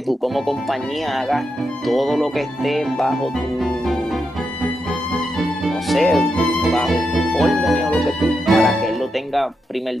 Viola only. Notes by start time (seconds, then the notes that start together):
0.30 C4
0.56 C4
0.80 C4
1.05 C4
1.30 D4
1.57 D4
1.81 D4
2.07 D4
2.33 C4
2.58 C4
2.84 C4
3.10 C4
3.34 B3
3.60 B3
3.85 B3
4.10 B3
4.36 B3
4.60 B3
4.86 B3
5.11 B3
5.36 D4
5.61 D4
5.87 D4
6.13 D4
6.37 E4
6.64 E4
6.89 E4
7.14 E4
7.40 D4
7.66 D4
7.93 D4
8.20 D4
8.46 E4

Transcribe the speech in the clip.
tú como compañía hagas todo lo que esté bajo tu, no sé, bajo tus órdenes o lo que tú, para que él lo tenga primer